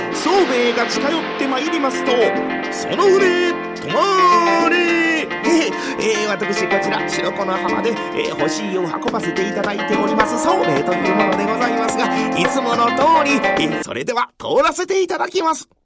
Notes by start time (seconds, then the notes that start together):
Already playing: D#3 F3 G3 A3 C4 D#4 F4 G4 D5 A#5
0.09 F2 F3 A3 C4 D#4 A4, downlifter, shaker
0.25 F3
0.38 F3
0.55 shaker
0.81 F3 C4, shaker
0.93 F3 A3 C4 D#4, shaker
0.97 A4
1.11 shaker
1.23 F4, shaker
1.39 shaker
1.50 F5, shaker
1.66 F4, shaker
1.80 shaker
1.94 F3, shaker
2.07 A3, shaker
2.22 G3, shaker
2.33 F2 F3 A3 C4 D#4, shaker
2.37 A4
2.50 F3, shaker
2.63 F3, shaker
2.79 shaker
2.92 shaker
3.06 F3, shaker
3.18 F3 A3 C4 D#4 A4, shaker
3.36 shaker
3.47 F4, shaker
3.63 shaker
3.76 shaker
3.90 F4, shaker
4.04 shaker
4.18 F3, shaker
4.31 A3, shaker
4.46 G3, shaker
4.58 D#2 D#3 G3 A#3 D4 D#4, shaker
4.62 A#4
4.75 F3, shaker
4.88 F3, shaker
5.04 shaker
5.17 shaker
5.31 F3, shaker
5.42 G3 A3 D4 D#4 A#5, shaker
5.60 shaker
5.68 F4
5.73 shaker
5.88 shaker
6.01 shaker
6.15 F4, shaker
6.29 shaker
6.43 F3, shaker
6.56 A3, shaker
6.71 G3, shaker
6.82 D#2 G3 D4 D#4, shaker
6.86 A#5
6.99 F3, shaker
7.12 F3, shaker
7.28 shaker
7.41 shaker
7.55 F3, shaker
7.66 G3 A3 D4 D#4, shaker
7.70 A#5
7.84 shaker
7.96 F4, shaker
8.12 shaker
8.25 shaker
8.39 D#3, shaker
9.06 F2 F3 A3 C4 D#4 A4, kick, open hi-hat, shaker
9.22 F3, tabla ge, shaker
9.36 F3, shaker
9.52 shaker
9.64 C4, kick, open hi-hat, shaker
9.75 F3 F5, tabla na
9.80 shaker
9.90 F3 A3 C4 D4 D#4 A4, tabla tin, tabla ge, shaker
10.07 open hi-hat, tabla tin, shaker
10.19 A2 D#4 F4, kick, cross-stick, open hi-hat, tabla na, shaker
10.36 shaker
10.47 F4, tabla na, tabla tin, shaker
10.63 F4, shaker
10.76 D#2, kick, open hi-hat, shaker
10.91 F3, open hi-hat, shaker
11.05 A3 D#4, shaker
11.19 G3, shaker
11.31 F2 F3 A3 C4 D4 D#4 A4, kick, open hi-hat, shaker
11.47 F3, tabla ge, shaker
11.61 F3 C4, shaker
11.77 shaker
11.89 kick, open hi-hat, shaker
12.03 F3, tabla na, shaker
12.15 F3 A3 C4 D#4, tabla tin, tabla ge, shaker
12.19 A4
12.31 open hi-hat, tabla tin, shaker
12.44 F4, kick, cross-stick, open hi-hat, tabla na, shaker
12.61 shaker
12.72 A2, tabla tin, shaker
12.87 F4, shaker
13.01 A2, kick, open hi-hat, shaker
13.15 F3, open hi-hat, tabla na, shaker
13.29 D#2 A3, shaker
13.43 G3, tabla tin, shaker
13.55 D#2 D#3 G3 A#3 D4 D#4, kick, open hi-hat, shaker
13.59 A#4
13.70 F3, tabla ge, shaker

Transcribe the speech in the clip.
宗兵衛が近寄ってまいりますと、その船、止まれええー、私こちら、白子の浜で、えー、欲しいを運ばせていただいております、宗兵衛というものでございますが、いつもの通り、えー、それでは通らせていただきます。